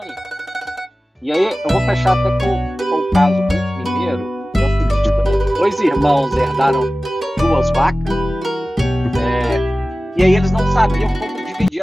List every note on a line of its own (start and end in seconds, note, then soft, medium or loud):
0.02 0.08 F#5 soft
0.09 0.16 F#5 soft
0.17 0.23 F#5 medium
0.25 0.30 F#5 medium
0.31 0.38 F#5 medium
0.39 0.46 F#5 soft
0.47 0.54 F#5 medium
0.55 0.60 F#5 medium
0.61 0.66 F#5 medium
0.67 0.75 F#5 medium
0.77 0.84 F#5 medium
1.34 1.51 A4 medium
1.34 1.51 C#5 medium
1.51 1.69 B4 medium
1.51 1.70 D5 medium
1.69 2.63 B1 loud
1.69 2.39 B2 medium
1.69 2.04 B4 medium
1.69 2.07 E5 loud
2.07 2.40 B4 medium
2.07 2.39 D5 medium
2.40 2.98 B3 soft
2.40 2.99 D4 soft
2.40 2.76 F#4 medium
2.40 2.74 C#5 medium
2.40 2.98 F#5 medium
2.79 3.11 G4 medium
2.79 3.11 B4 medium
3.12 3.36 F#2 loud
3.12 3.82 F#3 medium
3.12 3.47 B4 medium
3.12 3.47 D5 loud
3.49 4.17 F#2 medium
3.49 3.82 A#4 medium
3.49 3.82 C#5 loud
3.84 4.40 B3 medium
3.84 4.41 D4 medium
3.84 4.41 F#4 medium
3.84 4.52 F#4 medium
3.84 4.51 B4 medium
4.54 5.46 G1 loud
4.54 5.22 G3 medium
4.54 4.88 E5 medium
4.58 4.90 B4 medium
4.90 5.24 B4 medium
4.90 5.22 D5 medium
5.24 5.81 D4 soft
5.24 5.81 G4 soft
5.24 5.31 G4 medium
5.24 5.81 B4 soft
5.24 5.32 B4 medium
5.32 5.39 G4 medium
5.32 5.39 B4 medium
5.40 5.47 G4 medium
5.40 5.46 B4 soft
5.47 5.55 G4 soft
5.47 5.54 B4 medium
5.55 5.63 G4 medium
5.55 5.62 B4 medium
5.63 5.70 G4 soft
5.63 5.69 B4 medium
5.71 5.75 G4 soft
5.71 5.77 B4 medium
5.77 5.83 G4 soft
5.77 5.84 B4 medium
5.85 5.91 G4 soft
5.85 5.92 B4 medium
5.93 6.19 D2 medium
5.93 6.64 D3 medium
5.93 5.99 G4 soft
5.93 6.00 B4 soft
6.01 6.06 G4 soft
6.01 6.07 B4 medium
6.08 6.14 G4 soft
6.08 6.14 B4 medium
6.16 6.22 G4 soft
6.16 6.21 B4 medium
6.22 6.29 G4 soft
6.22 6.28 B4 medium
6.31 7.00 D2 medium
6.31 6.35 G4 soft
6.31 6.37 B4 medium
6.36 6.42 G4 medium
6.36 6.44 B4 medium
6.43 6.50 G4 medium
6.43 6.51 B4 medium
6.51 6.56 G4 medium
6.51 6.59 B4 medium
6.57 6.64 G4 medium
6.57 6.66 B4 medium
6.67 7.23 D4 medium
6.67 7.23 G4 medium
6.67 6.72 G4 soft
6.67 7.23 B4 medium
6.67 6.72 B4 medium
6.73 6.79 G4 medium
6.73 6.79 B4 medium
6.81 6.87 G4 soft
6.81 6.87 B4 medium
7.03 7.18 G4 medium
7.03 7.21 B4 medium
7.21 7.36 A#4 medium
7.21 7.37 C#5 medium
7.37 8.29 E1 medium
7.37 8.05 E3 medium
7.37 7.70 B4 medium
7.37 7.71 D5 loud
7.74 7.83 A#4 medium
7.74 7.84 C#5 medium
8.07 8.64 G3 soft
8.07 8.64 D4 medium
8.07 8.64 E4 soft
8.07 8.40 G4 medium
8.07 8.42 B4 medium
8.42 8.74 F#4 medium
8.42 8.76 A#4 medium
8.77 9.01 B1 medium
8.77 9.47 B2 medium
8.77 9.11 G4 medium
8.77 9.12 C#5 loud
9.13 9.82 B1 medium
9.13 9.40 G4 medium
9.13 9.41 B4 medium
9.41 9.47 F#4 soft
9.41 9.49 A#4 medium
9.48 10.05 D4 medium
9.48 10.05 E4 soft
9.48 10.16 E4 medium
9.48 10.06 G4 medium
9.48 10.23 G4 medium
10.19 11.11 F#1 loud
10.19 10.89 F#3 medium
10.19 10.53 F#4 medium
10.19 10.54 C#5 medium
10.57 10.89 G4 medium
10.57 10.93 B4 medium
10.90 11.47 B3 soft
10.90 10.97 C#4 medium
10.90 11.47 E4 soft
10.90 11.47 F#4 soft
10.94 10.99 F#4 medium
11.00 11.05 D4 soft
11.00 11.06 F#4 soft
11.06 11.10 D4 soft
11.06 11.14 F#4 medium
11.11 11.19 D4 soft
11.11 11.21 F#4 medium
11.20 11.25 D4 soft
11.20 11.28 F#4 medium
11.26 11.33 D4 soft
11.26 11.35 F#4 medium
11.35 11.42 D4 soft
11.35 11.43 F#4 medium
11.43 11.49 D4 soft
11.43 11.51 F#4 soft
11.52 11.57 D4 soft
11.52 11.59 F#4 medium
11.58 11.68 F#1 medium
11.58 11.68 F#3 medium
11.58 11.64 D4 soft
11.58 11.65 F#4 soft